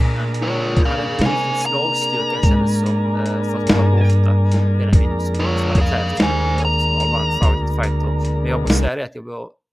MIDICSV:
0, 0, Header, 1, 5, 480
1, 0, Start_track
1, 0, Tempo, 831025
1, 2849, Time_signature, 12, 3, 24, 8
1, 5137, End_track
2, 0, Start_track
2, 0, Title_t, "Lead electric guitar"
2, 0, Program_c, 0, 29
2, 244, Note_on_c, 0, 65, 69
2, 248, Note_on_c, 0, 73, 75
2, 462, Note_off_c, 0, 73, 0
2, 467, Note_off_c, 0, 65, 0
2, 492, Note_on_c, 0, 68, 49
2, 493, Note_on_c, 0, 77, 56
2, 696, Note_off_c, 0, 68, 0
2, 704, Note_off_c, 0, 77, 0
2, 721, Note_on_c, 0, 72, 60
2, 726, Note_on_c, 0, 80, 65
2, 931, Note_off_c, 0, 72, 0
2, 940, Note_off_c, 0, 80, 0
2, 960, Note_on_c, 0, 82, 68
2, 2362, Note_off_c, 0, 82, 0
2, 3116, Note_on_c, 0, 65, 63
2, 3118, Note_on_c, 0, 73, 68
2, 3336, Note_off_c, 0, 73, 0
2, 3343, Note_off_c, 0, 65, 0
2, 3348, Note_on_c, 0, 68, 60
2, 3357, Note_on_c, 0, 77, 67
2, 3563, Note_off_c, 0, 68, 0
2, 3576, Note_off_c, 0, 77, 0
2, 3593, Note_on_c, 0, 72, 60
2, 3598, Note_on_c, 0, 80, 60
2, 3805, Note_off_c, 0, 72, 0
2, 3815, Note_off_c, 0, 80, 0
2, 3840, Note_on_c, 0, 82, 78
2, 5137, Note_off_c, 0, 82, 0
2, 5137, End_track
3, 0, Start_track
3, 0, Title_t, "Tonewheel organ"
3, 0, Program_c, 1, 16
3, 0, Note_on_c, 1, 58, 53
3, 0, Note_on_c, 1, 62, 55
3, 0, Note_on_c, 1, 68, 55
3, 0, Note_on_c, 1, 70, 55
3, 2823, Note_off_c, 1, 58, 0
3, 2823, Note_off_c, 1, 70, 0
3, 2825, Note_off_c, 1, 62, 0
3, 2827, Note_off_c, 1, 68, 0
3, 2857, Note_on_c, 1, 56, 60
3, 2859, Note_on_c, 1, 58, 59
3, 2859, Note_on_c, 1, 62, 59
3, 2862, Note_on_c, 1, 70, 59
3, 5137, Note_off_c, 1, 56, 0
3, 5137, Note_off_c, 1, 58, 0
3, 5137, Note_off_c, 1, 62, 0
3, 5137, Note_off_c, 1, 70, 0
3, 5137, End_track
4, 0, Start_track
4, 0, Title_t, "Upright bass"
4, 0, Program_c, 2, 32
4, 0, Note_on_c, 2, 46, 70
4, 664, Note_off_c, 2, 46, 0
4, 688, Note_on_c, 2, 48, 68
4, 1388, Note_off_c, 2, 48, 0
4, 1404, Note_on_c, 2, 44, 75
4, 2105, Note_off_c, 2, 44, 0
4, 2133, Note_on_c, 2, 43, 82
4, 2830, Note_off_c, 2, 43, 0
4, 2847, Note_on_c, 2, 41, 76
4, 3546, Note_off_c, 2, 41, 0
4, 3568, Note_on_c, 2, 39, 77
4, 4267, Note_off_c, 2, 39, 0
4, 4283, Note_on_c, 2, 38, 74
4, 4984, Note_off_c, 2, 38, 0
4, 5000, Note_on_c, 2, 36, 78
4, 5137, Note_off_c, 2, 36, 0
4, 5137, End_track
5, 0, Start_track
5, 0, Title_t, "Drums"
5, 199, Note_on_c, 9, 42, 46
5, 256, Note_off_c, 9, 42, 0
5, 442, Note_on_c, 9, 42, 42
5, 444, Note_on_c, 9, 36, 58
5, 500, Note_off_c, 9, 42, 0
5, 502, Note_off_c, 9, 36, 0
5, 686, Note_on_c, 9, 42, 53
5, 701, Note_on_c, 9, 38, 76
5, 744, Note_off_c, 9, 42, 0
5, 759, Note_off_c, 9, 38, 0
5, 926, Note_on_c, 9, 42, 49
5, 984, Note_off_c, 9, 42, 0
5, 1164, Note_on_c, 9, 42, 46
5, 1222, Note_off_c, 9, 42, 0
5, 1404, Note_on_c, 9, 42, 55
5, 1406, Note_on_c, 9, 36, 68
5, 1462, Note_off_c, 9, 42, 0
5, 1464, Note_off_c, 9, 36, 0
5, 1653, Note_on_c, 9, 42, 47
5, 1711, Note_off_c, 9, 42, 0
5, 1881, Note_on_c, 9, 42, 54
5, 1939, Note_off_c, 9, 42, 0
5, 2119, Note_on_c, 9, 42, 76
5, 2134, Note_on_c, 9, 38, 97
5, 2177, Note_off_c, 9, 42, 0
5, 2192, Note_off_c, 9, 38, 0
5, 2366, Note_on_c, 9, 42, 56
5, 2424, Note_off_c, 9, 42, 0
5, 2608, Note_on_c, 9, 42, 57
5, 2624, Note_on_c, 9, 38, 30
5, 2666, Note_off_c, 9, 42, 0
5, 2681, Note_off_c, 9, 38, 0
5, 2846, Note_on_c, 9, 36, 86
5, 2848, Note_on_c, 9, 42, 75
5, 2904, Note_off_c, 9, 36, 0
5, 2906, Note_off_c, 9, 42, 0
5, 3087, Note_on_c, 9, 42, 55
5, 3145, Note_off_c, 9, 42, 0
5, 3321, Note_on_c, 9, 42, 50
5, 3322, Note_on_c, 9, 36, 58
5, 3379, Note_off_c, 9, 42, 0
5, 3380, Note_off_c, 9, 36, 0
5, 3565, Note_on_c, 9, 42, 64
5, 3580, Note_on_c, 9, 38, 89
5, 3623, Note_off_c, 9, 42, 0
5, 3638, Note_off_c, 9, 38, 0
5, 3801, Note_on_c, 9, 42, 47
5, 3859, Note_off_c, 9, 42, 0
5, 4044, Note_on_c, 9, 42, 46
5, 4102, Note_off_c, 9, 42, 0
5, 4285, Note_on_c, 9, 36, 64
5, 4291, Note_on_c, 9, 42, 62
5, 4343, Note_off_c, 9, 36, 0
5, 4348, Note_off_c, 9, 42, 0
5, 4525, Note_on_c, 9, 42, 50
5, 4583, Note_off_c, 9, 42, 0
5, 4763, Note_on_c, 9, 42, 49
5, 4821, Note_off_c, 9, 42, 0
5, 5009, Note_on_c, 9, 42, 69
5, 5024, Note_on_c, 9, 38, 83
5, 5067, Note_off_c, 9, 42, 0
5, 5082, Note_off_c, 9, 38, 0
5, 5137, End_track
0, 0, End_of_file